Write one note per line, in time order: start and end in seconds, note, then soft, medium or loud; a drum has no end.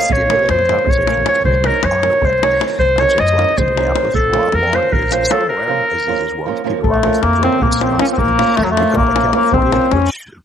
0.00 0.14 F5 medium
0.00 davul high soft
0.10 0.34 A#1 medium
0.10 0.50 C#5 medium
0.10 davul low medium
0.20 davul high soft
0.29 0.43 C#3 medium
0.29 0.44 F3 medium
0.29 0.44 A#3 medium
0.29 0.44 C#4 medium
0.29 davul high medium
0.39 davul high soft
0.49 0.73 F2 medium
0.49 0.91 C5 medium
0.49 davul high medium
0.59 davul high soft
0.69 0.83 C#3 medium
0.69 0.83 F3 medium
0.69 0.84 A#3 soft
0.69 0.84 C#4 medium
0.69 davul high medium
0.79 davul high soft
0.87 1.22 A#1 medium
0.87 1.27 C#5 medium
0.87 davul low medium
0.97 davul high soft
1.07 1.21 C#3 medium
1.07 1.21 F3 soft
1.07 1.22 A#3 soft
1.07 1.22 C#4 medium
1.07 davul high medium
1.17 davul high soft
1.25 1.39 C#3 medium
1.25 1.39 F3 medium
1.25 1.39 A#3 medium
1.25 1.39 C#4 medium
1.25 davul high medium
1.29 1.44 C#5 medium
1.35 davul high soft
1.44 1.68 C2 medium
1.44 1.68 C5 medium
1.44 davul low medium
1.55 davul high soft
1.64 1.78 D#3 medium
1.64 1.78 F#3 medium
1.64 1.79 C4 medium
1.64 1.79 D#4 medium
1.64 1.86 A#4 medium
1.64 davul high medium
1.74 davul high soft
1.83 2.07 F#2 medium
1.83 2.27 C#5 medium
1.83 davul high medium
1.94 davul high soft
2.02 2.17 D#3 medium
2.02 2.17 F#3 soft
2.02 2.17 C4 medium
2.02 2.18 D#4 medium
2.02 davul high medium
2.13 davul high soft
2.22 2.57 C2 medium
2.22 2.45 C5 medium
2.22 davul low medium
2.33 davul high soft
2.42 2.56 D#3 medium
2.42 2.56 F#3 medium
2.42 2.56 C4 medium
2.42 2.57 D#4 medium
2.42 2.61 C#5 medium
2.42 davul high medium
2.59 2.73 D#3 medium
2.59 2.74 F#3 medium
2.59 2.74 C4 medium
2.59 2.74 D#4 medium
2.59 davul high medium
2.70 davul high soft
2.78 3.03 C2 medium
2.78 3.02 C5 loud
2.78 davul low medium
2.89 davul high soft
2.98 3.13 D#3 medium
2.98 3.13 F#3 medium
2.98 3.14 C4 medium
2.98 3.14 D#4 medium
2.98 3.22 C#5 medium
2.98 davul high medium
3.09 davul high soft
3.18 3.42 F#2 medium
3.18 3.60 D#5 medium
3.18 davul high medium
3.29 davul high soft
3.38 3.52 D#3 medium
3.38 3.52 F#3 medium
3.38 3.53 C4 medium
3.38 3.53 D#4 medium
3.38 davul high medium
3.49 davul high soft
3.58 3.91 C2 medium
3.58 4.14 C5 medium
3.58 davul low medium
3.68 davul high soft
3.77 3.90 D#3 medium
3.77 3.91 F#3 soft
3.77 3.91 C4 medium
3.77 3.91 D#4 medium
3.77 davul high medium
3.94 4.08 D#3 medium
3.94 4.08 F#3 soft
3.94 4.09 C4 medium
3.94 4.09 D#4 medium
3.94 davul high medium
4.05 davul high soft
4.14 4.38 A#1 medium
4.14 4.57 A4 medium
4.14 davul low medium
4.24 davul high soft
4.33 4.48 F3 medium
4.33 4.48 A#3 medium
4.33 4.48 C#4 medium
4.33 4.48 F4 medium
4.33 davul high medium
4.43 davul high soft
4.52 4.77 F2 medium
4.52 4.76 A#4 medium
4.52 davul high medium
4.63 davul high soft
4.73 4.87 F3 medium
4.73 4.87 A#3 medium
4.73 4.88 C#4 medium
4.73 4.88 F4 medium
4.73 4.94 C5 medium
4.73 davul high medium
4.83 davul high soft
4.92 5.26 A#1 medium
4.92 5.14 A#4 medium
4.92 davul low medium
5.02 davul high soft
5.10 5.24 F3 medium
5.10 5.25 A#3 soft
5.10 5.25 C#4 medium
5.10 5.25 F4 medium
5.10 5.33 C5 medium
5.10 davul high medium
5.29 5.43 F3 medium
5.29 5.43 A#3 medium
5.29 5.43 C#4 medium
5.29 5.44 F4 medium
5.29 5.49 A4 medium
5.29 davul high medium
5.41 davul high soft
5.49 6.62 A#4 medium
5.68 5.82 F3 medium
5.68 5.82 A#3 medium
5.68 5.83 C#4 medium
5.68 5.83 F4 medium
6.07 6.22 F3 medium
6.07 6.22 A#3 medium
6.07 6.22 C#4 medium
6.07 6.22 F4 medium
6.46 6.60 F3 medium
6.46 6.60 A#3 medium
6.46 6.61 C#4 medium
6.46 6.61 F4 medium
6.64 6.78 F3 medium
6.64 6.79 A#3 medium
6.64 6.79 C#4 medium
6.64 6.79 F4 medium
6.83 7.07 A#1 medium
6.83 7.25 A3 medium
6.83 7.20 A4 medium
6.83 davul low medium
6.94 davul high soft
7.03 7.17 F3 medium
7.03 7.18 A#3 medium
7.03 7.18 C#4 medium
7.03 7.19 F4 medium
7.03 davul high medium
7.13 davul high soft
7.21 7.46 F2 medium
7.21 7.43 A#3 medium
7.21 7.42 A#4 medium
7.21 davul high medium
7.33 davul high soft
7.42 7.57 F3 medium
7.42 7.57 A#3 medium
7.42 7.64 C4 medium
7.42 7.57 C#4 medium
7.42 7.57 F4 medium
7.42 7.60 C5 medium
7.42 davul high medium
7.53 davul high soft
7.61 7.96 A#1 medium
7.61 7.85 A#3 medium
7.61 7.81 A#4 medium
7.61 davul low medium
7.71 davul high soft
7.80 7.94 F3 medium
7.80 7.95 A#3 soft
7.80 8.01 C4 medium
7.80 7.95 C#4 soft
7.80 7.95 F4 medium
7.80 8.00 C5 medium
7.80 davul high medium
7.99 8.13 F3 medium
7.99 8.13 A#3 medium
7.99 8.13 C#4 medium
7.99 8.06 C#4 medium
7.99 8.14 F4 medium
7.99 8.05 C#5 medium
7.99 davul high medium
8.08 davul high soft
8.13 8.19 C4 medium
8.13 8.18 C5 medium
8.17 8.42 A#1 medium
8.17 8.58 A#3 loud
8.17 8.57 A#4 medium
8.17 davul low medium
8.28 davul high soft
8.38 8.52 F3 medium
8.38 8.53 A#3 medium
8.38 8.53 C#4 medium
8.38 8.53 F4 medium
8.38 davul high medium
8.48 davul high soft
8.56 8.82 F2 medium
8.56 8.65 A3 medium
8.56 8.65 A4 medium
8.56 davul high medium
8.64 8.73 F#3 medium
8.64 8.72 F#4 medium
8.64 davul high soft
8.71 8.96 A3 medium
8.71 8.96 A4 medium
8.77 8.91 F3 medium
8.77 8.92 A#3 medium
8.77 8.92 C#4 medium
8.77 8.92 F4 medium
8.77 davul high medium
8.88 davul high soft
8.95 9.31 A#1 medium
8.95 9.32 A#3 medium
8.95 9.31 A#4 medium
8.95 davul low medium
9.07 davul high soft
9.15 9.29 F3 medium
9.15 9.29 A#3 medium
9.15 9.29 C#4 medium
9.15 9.30 F4 medium
9.15 davul high medium
9.33 9.48 F3 medium
9.33 9.48 A#3 medium
9.33 9.55 A#3 medium
9.33 9.48 C#4 medium
9.33 9.48 F4 medium
9.33 9.52 A#4 medium
9.33 davul high medium
9.43 davul high soft
9.52 9.77 A#1 loud
9.52 9.95 C4 medium
9.52 9.92 C5 loud
9.52 davul low medium
9.62 davul high soft
9.72 9.86 F3 medium
9.72 9.87 A#3 medium
9.72 9.87 C#4 medium
9.72 9.88 F4 medium
9.72 davul high medium
9.81 davul high soft
9.90 10.12 F2 medium
9.90 10.12 C#4 medium
9.90 10.12 C#5 medium
9.90 davul high medium
10.02 davul high soft